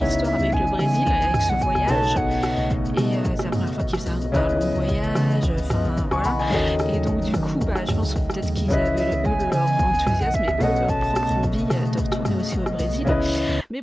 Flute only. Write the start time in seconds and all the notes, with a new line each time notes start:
0.00 E5
0.26 E5
0.53 G#5
0.81 G#5
1.49 F#5
1.63 G#5
1.90 A5
2.17 F#5
8.72 E5
8.99 E5
9.26 G#5
9.53 G#5
10.22 F#5
10.35 E5
10.62 F#5
10.90 A5